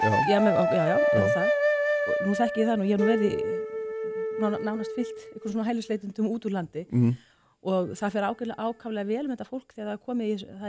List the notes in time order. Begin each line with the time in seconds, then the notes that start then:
0.00 A5
0.11 A5
0.23 G5
0.36 E5
0.87 D5
2.98 A4
7.81 G4
7.94 A4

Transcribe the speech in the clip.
að- Já. Já, með, já, já, Já. það. Og nú þekki ég það nú, ég hef nú verið í, ná, nánast fyllt einhvern svona hælusleitundum út úr landi Mhm. og það fyrir ákveðlega ákaflega vel með þetta fólk þegar það er komið í, það